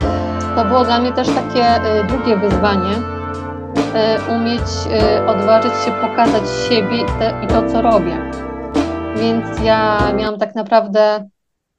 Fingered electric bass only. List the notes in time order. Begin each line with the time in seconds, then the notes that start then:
0.00 F1
1.25 A1
1.66 F1
2.09 G1
2.51 F1
3.75 A1
4.16 G1
4.58 F1
5.00 G1
6.25 B1
6.66 A1
7.08 B1
7.50 C2
8.74 E2
9.16 A1
9.57 A#1
9.99 C2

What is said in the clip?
to było dla mnie też takie y, drugie wyzwanie. Y, umieć y, odważyć się pokazać siebie i, to, co robię. Więc ja miałam tak naprawdę